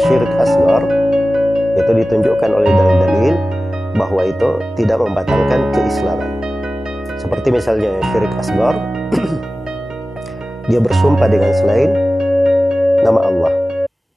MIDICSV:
0, 0, Header, 1, 2, 480
1, 0, Start_track
1, 0, Key_signature, 6, "major"
1, 0, Tempo, 868307
1, 17, Time_signature, 3, 2, 24, 8
1, 1937, Tempo, 891530
1, 2897, Tempo, 913242
1, 4817, Tempo, 977199
1, 5777, Tempo, 1015228
1, 7182, End_track
2, 0, Start_track
2, 0, Title_t, "Harp"
2, 0, Program_c, 0, 46
2, 0, Note_on_c, 0, 61, 48
2, 0, Note_on_c, 0, 73, 46
2, 0, Note_on_c, 0, 85, 74
2, 15, Note_on_c, 0, 83, 72
2, 19, Note_on_c, 0, 33, 61
2, 134, Note_off_c, 0, 73, 0
2, 140, Note_on_c, 0, 73, 54
2, 249, Note_off_c, 0, 61, 0
2, 255, Note_on_c, 0, 61, 46
2, 261, Note_on_c, 0, 81, 54
2, 371, Note_off_c, 0, 73, 0
2, 378, Note_on_c, 0, 73, 53
2, 496, Note_on_c, 0, 71, 47
2, 614, Note_off_c, 0, 73, 0
2, 621, Note_on_c, 0, 73, 51
2, 734, Note_off_c, 0, 85, 0
2, 735, Note_off_c, 0, 71, 0
2, 742, Note_on_c, 0, 71, 49
2, 851, Note_off_c, 0, 73, 0
2, 858, Note_on_c, 0, 73, 52
2, 983, Note_off_c, 0, 71, 0
2, 989, Note_on_c, 0, 71, 57
2, 1107, Note_off_c, 0, 73, 0
2, 1114, Note_on_c, 0, 73, 42
2, 1229, Note_off_c, 0, 71, 0
2, 1236, Note_on_c, 0, 71, 52
2, 1348, Note_off_c, 0, 73, 0
2, 1354, Note_on_c, 0, 73, 50
2, 1467, Note_on_c, 0, 82, 79
2, 1472, Note_off_c, 0, 83, 0
2, 1472, Note_on_c, 0, 42, 65
2, 1474, Note_off_c, 0, 33, 0
2, 1475, Note_off_c, 0, 81, 0
2, 1484, Note_off_c, 0, 71, 0
2, 1597, Note_on_c, 0, 75, 58
2, 1699, Note_on_c, 0, 63, 47
2, 1703, Note_on_c, 0, 80, 56
2, 1811, Note_off_c, 0, 75, 0
2, 1818, Note_on_c, 0, 75, 51
2, 1942, Note_on_c, 0, 70, 52
2, 2050, Note_off_c, 0, 75, 0
2, 2056, Note_on_c, 0, 75, 54
2, 2171, Note_off_c, 0, 70, 0
2, 2177, Note_on_c, 0, 70, 57
2, 2297, Note_off_c, 0, 75, 0
2, 2303, Note_on_c, 0, 75, 54
2, 2399, Note_off_c, 0, 61, 0
2, 2413, Note_off_c, 0, 70, 0
2, 2420, Note_on_c, 0, 70, 59
2, 2522, Note_off_c, 0, 75, 0
2, 2528, Note_on_c, 0, 75, 50
2, 2641, Note_off_c, 0, 70, 0
2, 2647, Note_on_c, 0, 70, 53
2, 2767, Note_off_c, 0, 75, 0
2, 2774, Note_on_c, 0, 75, 52
2, 2889, Note_on_c, 0, 37, 64
2, 2895, Note_on_c, 0, 83, 80
2, 2912, Note_off_c, 0, 70, 0
2, 2922, Note_off_c, 0, 82, 0
2, 2925, Note_off_c, 0, 42, 0
2, 3003, Note_off_c, 0, 75, 0
2, 3010, Note_on_c, 0, 75, 58
2, 3129, Note_off_c, 0, 63, 0
2, 3131, Note_on_c, 0, 78, 54
2, 3135, Note_on_c, 0, 63, 53
2, 3249, Note_off_c, 0, 75, 0
2, 3255, Note_on_c, 0, 75, 51
2, 3378, Note_on_c, 0, 71, 54
2, 3456, Note_off_c, 0, 73, 0
2, 3488, Note_off_c, 0, 75, 0
2, 3494, Note_on_c, 0, 75, 61
2, 3597, Note_off_c, 0, 71, 0
2, 3604, Note_on_c, 0, 71, 60
2, 3714, Note_off_c, 0, 75, 0
2, 3720, Note_on_c, 0, 75, 57
2, 3787, Note_off_c, 0, 80, 0
2, 3838, Note_off_c, 0, 71, 0
2, 3845, Note_on_c, 0, 71, 59
2, 3961, Note_off_c, 0, 75, 0
2, 3968, Note_on_c, 0, 75, 46
2, 4082, Note_off_c, 0, 71, 0
2, 4088, Note_on_c, 0, 71, 46
2, 4206, Note_off_c, 0, 75, 0
2, 4213, Note_on_c, 0, 75, 46
2, 4331, Note_on_c, 0, 35, 65
2, 4336, Note_on_c, 0, 82, 80
2, 4347, Note_off_c, 0, 37, 0
2, 4443, Note_off_c, 0, 75, 0
2, 4449, Note_on_c, 0, 75, 53
2, 4566, Note_off_c, 0, 63, 0
2, 4571, Note_off_c, 0, 78, 0
2, 4572, Note_on_c, 0, 63, 53
2, 4577, Note_on_c, 0, 78, 56
2, 4685, Note_off_c, 0, 75, 0
2, 4692, Note_on_c, 0, 75, 52
2, 4820, Note_on_c, 0, 70, 50
2, 4926, Note_off_c, 0, 75, 0
2, 4932, Note_on_c, 0, 75, 58
2, 4936, Note_off_c, 0, 83, 0
2, 5050, Note_off_c, 0, 70, 0
2, 5056, Note_on_c, 0, 70, 50
2, 5166, Note_off_c, 0, 75, 0
2, 5172, Note_on_c, 0, 75, 53
2, 5283, Note_off_c, 0, 70, 0
2, 5289, Note_on_c, 0, 70, 49
2, 5412, Note_off_c, 0, 75, 0
2, 5418, Note_on_c, 0, 75, 43
2, 5531, Note_off_c, 0, 70, 0
2, 5537, Note_on_c, 0, 70, 47
2, 5645, Note_off_c, 0, 75, 0
2, 5651, Note_on_c, 0, 75, 41
2, 5777, Note_off_c, 0, 82, 0
2, 5780, Note_on_c, 0, 42, 58
2, 5784, Note_on_c, 0, 82, 73
2, 5793, Note_off_c, 0, 71, 0
2, 5794, Note_off_c, 0, 75, 0
2, 5796, Note_off_c, 0, 35, 0
2, 5796, Note_off_c, 0, 63, 0
2, 5909, Note_on_c, 0, 73, 46
2, 6025, Note_on_c, 0, 61, 47
2, 6027, Note_on_c, 0, 77, 48
2, 6146, Note_off_c, 0, 73, 0
2, 6151, Note_on_c, 0, 73, 46
2, 6269, Note_off_c, 0, 70, 0
2, 6274, Note_on_c, 0, 70, 44
2, 6388, Note_off_c, 0, 73, 0
2, 6393, Note_on_c, 0, 73, 52
2, 6481, Note_off_c, 0, 78, 0
2, 6509, Note_off_c, 0, 70, 0
2, 6515, Note_on_c, 0, 70, 49
2, 6628, Note_off_c, 0, 73, 0
2, 6634, Note_on_c, 0, 73, 42
2, 6756, Note_off_c, 0, 70, 0
2, 6762, Note_on_c, 0, 70, 47
2, 6873, Note_off_c, 0, 73, 0
2, 6878, Note_on_c, 0, 73, 41
2, 6982, Note_off_c, 0, 70, 0
2, 6987, Note_on_c, 0, 70, 45
2, 7096, Note_off_c, 0, 73, 0
2, 7101, Note_on_c, 0, 73, 43
2, 7182, Note_off_c, 0, 42, 0
2, 7182, Note_off_c, 0, 61, 0
2, 7182, Note_off_c, 0, 70, 0
2, 7182, Note_off_c, 0, 73, 0
2, 7182, Note_off_c, 0, 77, 0
2, 7182, Note_off_c, 0, 82, 0
2, 7182, End_track
0, 0, End_of_file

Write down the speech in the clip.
syirik asgar itu ditunjukkan oleh dalil-dalil bahwa itu tidak membatalkan keislaman. Seperti misalnya syirik asgar, dia bersumpah dengan selain nama Allah.